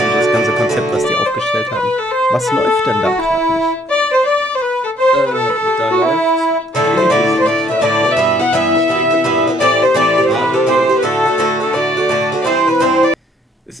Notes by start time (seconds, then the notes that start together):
Already playing: A2 D5
0.00 D3 A3 F#4
0.20 D3 A3 F#4
0.34 A2 D3 A3 F#4
0.56 D3 A3 F#4
0.69 A2 D3 A3 F#4
0.92 D3 A3 F#4
1.04 D5
1.26 C5
1.39 D5
1.69 C5
1.75 B4
1.98 A4
2.11 C5
2.40 B4
2.47 A4
3.05 F#4
3.18 E4
3.90 D5
4.12 C5
4.25 D5
4.55 C5
4.62 B4
4.84 A4
4.97 C5
5.26 B4
5.33 A4
5.50 B4
5.56 A4
5.66 G4 A4
5.91 F#4
6.03 E4
6.74 A2 D3 A3 E4 A4
6.97 D3 A3 E4 C5
7.10 A2 D3 A3 E4 D5
7.33 D3 A3 E4
7.39 C5
7.46 A2 D3 A3 E4 D5
7.68 D3 A3 E4 E5
7.77 E5
7.81 A2 D3 A3 E4 D5
8.04 D3 A3 E4
8.11 E5
8.17 G2 E3 B3 E4
8.39 E3 B3 E4 F#5
8.53 G2 E3 B3 E4 E5
8.75 E3 B3 E4
8.88 G2 E3 B3 E4
9.11 E3 B3 E4
9.24 G2 E3 B3 E4
9.47 E3 B3 E4
9.60 A2 E3 C4 G4 D5
9.82 E3 C4 G4 C5
9.95 A2 E3 C4 G4 D5
10.18 E3 C4 G4
10.25 C5
10.31 A2 E3 C4 G4 B4
10.54 E3 C4 G4 A4
10.66 A2 E3 C4 G4 C5
10.89 E3 C4 G4
10.96 B4
11.03 A2 D3 A3 F#4 A4
11.25 D3 A3 F#4
11.38 A2 D3 A3 F#4
11.60 D3 A3 F#4 A4
11.73 A2 D3 A3 F#4 D5
11.97 D3 A3 F#4
12.09 A2 D3 A3 F#4
12.32 D3 A3 F#4
12.42 G2 E3 C5 D5
12.47 C4 E4
12.67 E3 C4 E4 B4
12.80 G2 E3 C4 E4 C5
13.03 E3 C4 E4 D5